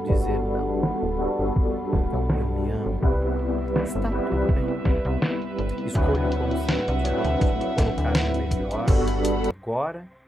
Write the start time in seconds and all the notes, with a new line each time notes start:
Already playing: G3 B3 D4 F#4 A4 F#5 B5
0.08 G1 G3 B3 D4 F#4 A4, kick, closed hi-hat
0.29 closed hi-hat
0.46 closed hi-hat
0.66 closed hi-hat
0.83 snare, closed hi-hat
1.03 D1, closed hi-hat
1.18 G3 B3 D4 F#4 A4, closed hi-hat
1.39 G1, closed hi-hat
1.56 kick, closed hi-hat
1.76 closed hi-hat
1.93 D1, kick, snare, closed hi-hat
2.12 B1, closed hi-hat
2.29 snare, closed hi-hat
2.49 closed hi-hat
2.66 closed hi-hat
2.86 G1, closed hi-hat
3.02 C2 G3 B3 C4 E4 B4 E5, kick, closed hi-hat
3.22 closed hi-hat
3.39 closed hi-hat
3.59 closed hi-hat
3.76 snare, closed hi-hat
3.95 G1, closed hi-hat
4.11 G3 B3 C4 E4 B4, closed hi-hat
4.32 C2, closed hi-hat
4.49 kick, closed hi-hat
4.68 closed hi-hat
4.85 C2, kick, snare, closed hi-hat
5.05 C2, closed hi-hat
5.22 snare, closed hi-hat
5.42 closed hi-hat
5.59 G1, closed hi-hat
5.78 closed hi-hat
5.94 D2 F#3 C4 D4 E4 B4 E5 F#5, kick, closed hi-hat
6.15 closed hi-hat
6.32 closed hi-hat
6.51 closed hi-hat
6.69 snare, closed hi-hat
6.88 C2, closed hi-hat
7.03 F#3 C4 D4 E4 B4, closed hi-hat
7.24 D2, closed hi-hat
7.41 kick, closed hi-hat
7.61 closed hi-hat
7.78 A1, kick, snare, closed hi-hat
7.98 D2, closed hi-hat
8.15 snare, closed hi-hat
8.34 closed hi-hat
8.51 A1, kick, closed hi-hat
8.71 closed hi-hat
8.86 G1 G3 B3 D4 F#4 A4 F#5 B5, kick, closed hi-hat, crash
9.08 closed hi-hat
9.25 closed hi-hat
9.44 closed hi-hat